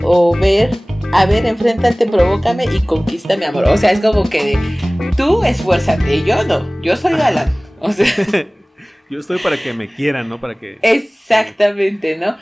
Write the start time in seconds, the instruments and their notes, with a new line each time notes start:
0.02 muted clean electric guitar stroke, closed hi-hat
0.13 clean electric guitar F3, muted clean electric guitar stroke, closed hi-hat
0.31 picked electric bass G#1, clean electric guitar D#4 G4 C5, snare, closed hi-hat
0.43 muted clean electric guitar stroke, kick, closed hi-hat
0.60 picked electric bass A1, clean electric guitar D#3, muted clean electric guitar stroke, closed hi-hat
0.72 muted clean electric guitar stroke, snare
0.89 picked electric bass G#1, clean electric guitar D#3, closed hi-hat
1.01 picked electric bass G1, clean electric guitar D#4 G4 C5, muted clean electric guitar stroke, closed hi-hat
1.18 picked electric bass F#1, clean electric guitar F3, closed hi-hat
1.31 picked electric bass F1, clean electric guitar F3 D#4 G4 A4, kick, closed hi-hat
1.48 muted clean electric guitar stroke, closed hi-hat
1.60 clean electric guitar G#3, muted picked electric bass stroke, muted clean electric guitar stroke, closed hi-hat
1.78 picked electric bass F2, clean electric guitar D#4 G4 C5, closed hi-hat
1.89 muted clean electric guitar stroke, snare
2.07 clean electric guitar G#3, muted clean electric guitar stroke, closed hi-hat
2.18 picked electric bass F1, clean electric guitar A3 D#4 G4 A4, kick, open hi-hat
2.37 muted clean electric guitar stroke, closed hi-hat
2.48 clean electric guitar F3, muted clean electric guitar stroke, closed hi-hat
2.65 picked electric bass G#1, clean electric guitar D#4 G4 C5, snare, closed hi-hat
2.78 muted clean electric guitar stroke, kick, closed hi-hat
2.95 picked electric bass A1, clean electric guitar D#3, muted clean electric guitar stroke, closed hi-hat
3.07 muted clean electric guitar stroke, snare
3.25 clean electric guitar D#3
3.37 clean electric guitar D#4 G4 C5, muted clean electric guitar stroke, closed hi-hat
3.54 clean electric guitar F3, muted clean electric guitar stroke, closed hi-hat
3.65 picked electric bass F1, clean electric guitar F3 D#4 G4 A4, kick, closed hi-hat
3.83 muted clean electric guitar stroke, closed hi-hat
3.95 clean electric guitar G#3, muted picked electric bass stroke, muted clean electric guitar stroke, closed hi-hat
4.12 picked electric bass F2, clean electric guitar D#4 G4 C5, kick, closed hi-hat
4.24 muted clean electric guitar stroke, snare
4.42 clean electric guitar G#3, muted clean electric guitar stroke, closed hi-hat
4.53 picked electric bass F1, clean electric guitar A3 D#4 G4 A4, kick, open hi-hat
4.70 muted clean electric guitar stroke, closed hi-hat
4.82 picked electric bass F2, clean electric guitar F3, muted clean electric guitar stroke, closed hi-hat
4.99 picked electric bass F2, clean electric guitar D#4 G4 C5, snare
5.12 muted clean electric guitar stroke, kick, closed hi-hat
5.30 picked electric bass D#2, clean electric guitar D#3, muted clean electric guitar stroke, closed hi-hat
5.41 picked electric bass C2, muted clean electric guitar stroke, snare
5.59 clean electric guitar D#3, snare
5.71 picked electric bass G1, clean electric guitar D#4 G4 C5, muted clean electric guitar stroke, snare
5.88 picked electric bass F#1, clean electric guitar F3, muted clean electric guitar stroke, snare
5.98 picked electric bass F1, clean electric guitar F3 D#4 G4, kick, crash
6.03 clean electric guitar A4
7.18 snare
7.35 snare
7.47 kick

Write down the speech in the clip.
O ver, a ver, enfréntate, provócame y conquístame, amor. O sea, es como que de, tú esfuérzate, yo no. Yo soy galán. O sea. Yo estoy para que me quieran, ¿no? Para que. Exactamente, ¿no?